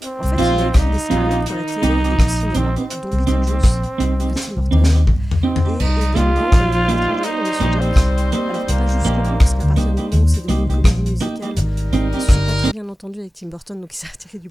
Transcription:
0.02 C4, closed hi-hat
0.23 C2, closed hi-hat
0.38 A#1 F3 C4 D#4 F4 G4, closed hi-hat
0.58 C4 D#4 G4, closed hi-hat
0.74 C2 G3 D#4 G4, kick, cross-stick, closed hi-hat
0.94 closed hi-hat
1.10 A#1 F3 C4 D#4 F4 G4, closed hi-hat
1.31 C4 D#4 G4, closed hi-hat
1.46 D#3 D#4, closed hi-hat
1.68 closed hi-hat
1.81 C2 D#3 C4 D#4 G4, closed hi-hat
2.04 C4 D#4 G4, closed hi-hat
2.19 A#1, kick, cross-stick, closed hi-hat
2.40 closed hi-hat
2.54 A#1 C4 D#4 G4, closed hi-hat
2.76 C4 D#4 G4, closed hi-hat
2.90 closed hi-hat
3.12 C2, closed hi-hat
3.27 C2 C4 D#4 G4, closed hi-hat
3.47 C4 D#4 G4, closed hi-hat
3.63 A#1, kick, cross-stick, closed hi-hat
3.83 closed hi-hat
3.98 C2 C4 D#4 G4, closed hi-hat
4.20 C4 D#4 G4, closed hi-hat
4.36 snare
4.57 C2
4.71 D#2 C4 D#4 G4
4.84 snare
4.92 C4 D#4 G4
5.07 C2, kick, mid tom
5.31 floor tom
5.43 C4 D#4 G4
5.56 floor tom
5.65 C4 D#4 G4
5.80 C2 G3 D#4 C5, crash
6.01 closed hi-hat
6.16 C2 A#3 D#4 F4 G4, closed hi-hat
6.36 A#3 D#4 G4, closed hi-hat
6.52 A#1, kick, cross-stick, closed hi-hat
6.72 closed hi-hat
6.88 A#3 D#4 G4, closed hi-hat
7.09 A#3 D#4 G4
7.23 D#4, closed hi-hat
7.45 closed hi-hat
7.60 A#1 A#3 D#4 G4, closed hi-hat
7.81 A#3 C4 D#4 G4, closed hi-hat
7.96 C2, kick, cross-stick, closed hi-hat
8.18 closed hi-hat
8.32 A#3 C4 D#4 G4, closed hi-hat
8.53 A#3 D#4 G4, closed hi-hat
8.68 C2 A#3, closed hi-hat
8.89 closed hi-hat
9.05 A#1 A#3 D#4 G4, closed hi-hat
9.24 A#3 D#4 G4, closed hi-hat
9.40 C2, kick, cross-stick, closed hi-hat
9.60 D2, closed hi-hat
9.76 C2 A#3 D#4 G4, closed hi-hat
9.97 A#3 D#4 G4, closed hi-hat
10.12 D#2, closed hi-hat
10.34 closed hi-hat
10.48 C2 A#3 D#4 G4, closed hi-hat
10.70 C2 A#3 D#4 G4, closed hi-hat
10.84 A#1, kick, cross-stick, closed hi-hat
11.06 closed hi-hat
11.20 A#3 D#4 G4, closed hi-hat
11.42 A#3 D#4 G4, closed hi-hat
11.56 G#1 G3 D#4 A#4, closed hi-hat
11.77 closed hi-hat
11.93 G#1 C4 D#4 G4, closed hi-hat
12.13 C4 D#4 G4, closed hi-hat
12.28 G1, kick, cross-stick, closed hi-hat
12.48 closed hi-hat
12.64 C4 D#4 G4, closed hi-hat

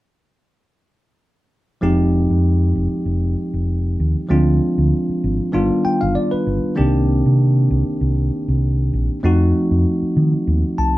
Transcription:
1.81 F1 F3 G#3 C4 D#4 G4
2.30 F2
2.76 F1
2.92 muted fingered electric bass stroke
3.06 F1
3.54 F1
4.00 D#2
4.16 muted fingered electric bass stroke
4.29 D2 F3 G#3 C4 D4 F4
4.78 D2
5.09 muted fingered electric bass stroke
5.24 G#1
5.52 G1 D#3 G3 B3 D4 F4
5.85 G5, muted fingered electric bass stroke
6.01 G1 F5
6.15 D5
6.31 B4, muted fingered electric bass stroke
6.47 G1
6.64 muted fingered electric bass stroke
6.75 C2 D#3 A#3 C4 D4 G4
7.26 C3
7.70 C2
7.87 muted fingered electric bass stroke
8.01 C2
8.48 C2
8.93 A#1
9.10 muted fingered electric bass stroke
9.23 F2 F3 A3 C4 D#4 F#4
9.71 F2
10.02 muted fingered electric bass stroke
10.17 D#3
10.47 D#2
10.78 C2 A5

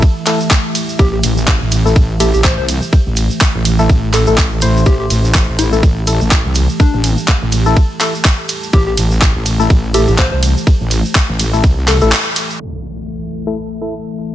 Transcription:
Already playing: E3 A3 G4 E5
0.02 kick, ride, shaker
0.26 A3 E4 A4, clap, open hi-hat, ride, shaker
0.40 shaker
0.50 kick, clap, shaker
0.75 open hi-hat, ride, shaker
0.89 shaker
0.99 A1 G4, kick, ride, shaker
1.13 G4
1.23 A1, open hi-hat, ride, shaker
1.37 shaker
1.47 kick, clap, ride, shaker
1.61 A1
1.72 open hi-hat, ride, shaker
1.85 A3 E4 A4, shaker
1.96 A1, kick, ride, shaker
2.20 A3 E4 G4 A4, open hi-hat, ride, shaker
2.34 A1 G4, shaker
2.44 C5, kick, clap, open hi-hat, ride, shaker
2.58 C2 C5
2.69 open hi-hat, ride, shaker
2.82 shaker
2.93 kick, ride, shaker
3.06 A1
3.16 open hi-hat, ride, shaker
3.30 shaker
3.41 kick, clap, shaker
3.55 A1
3.65 open hi-hat, ride, shaker
3.79 A3 E4 A4, shaker
3.89 A1, kick, ride, shaker
4.14 A4, clap, open hi-hat, ride, shaker
4.27 A1 A3 E4 A4, shaker
4.38 kick, clap, ride, shaker
4.61 A1 A3 E4 C5, open hi-hat, ride, shaker
4.77 shaker
4.86 A1 G4 A5, kick, ride, shaker
5.00 G4
5.10 A1, open hi-hat, ride, shaker
5.24 shaker
5.35 kick, clap, shaker
5.48 A1
5.59 E4, open hi-hat, ride, shaker
5.73 A3 E4 A4, shaker
5.83 A1, kick, ride, shaker
6.07 A3 E4 A4, open hi-hat, ride, shaker
6.21 A1, shaker
6.31 kick, clap, open hi-hat, shaker
6.45 C2
6.55 open hi-hat, ride, shaker
6.69 shaker
6.80 D4, kick, ride, shaker
6.94 A1
7.04 open hi-hat, ride, shaker
7.17 shaker
7.28 kick, clap, ride, shaker
7.42 A1
7.52 open hi-hat, ride, shaker
7.66 A3 E4 A4, shaker
7.76 kick, ride, shaker
8.01 A3 E4 A4, clap, open hi-hat, ride, shaker
8.15 shaker
8.25 kick, clap, ride, shaker
8.49 open hi-hat, ride, shaker
8.63 shaker
8.73 A1 G4, kick, ride, shaker
8.87 G4
8.97 A1, open hi-hat, ride, shaker
9.11 shaker
9.21 kick, clap, shaker
9.35 A1
9.46 open hi-hat, ride, shaker
9.60 A3 E4 A4, shaker
9.70 A1, kick, ride, shaker
9.94 A3 E4 G4 A4, open hi-hat, ride, shaker
10.08 A1 G4, shaker
10.18 C5, kick, clap, open hi-hat, ride, shaker
10.32 C2 C5
10.43 open hi-hat, ride, shaker
10.57 shaker
10.67 kick, ride, shaker
10.81 A1
10.91 open hi-hat, ride, shaker
11.05 shaker
11.15 kick, clap, ride, shaker
11.29 A1
11.39 open hi-hat, ride, shaker
11.53 A3 E4 A4, shaker
11.64 C2, kick, ride, shaker
11.88 A4, clap, open hi-hat, ride, shaker
12.01 A1 A3 E4 A4, shaker
12.11 clap, ride, shaker
12.36 open hi-hat, ride, shaker
12.50 shaker
12.60 E3 A3 A4 E5, crash, impact
13.33 shaker
13.47 A3 E4 A4, shaker
13.81 A3 E4 A4, shaker
13.95 shaker
14.29 shaker

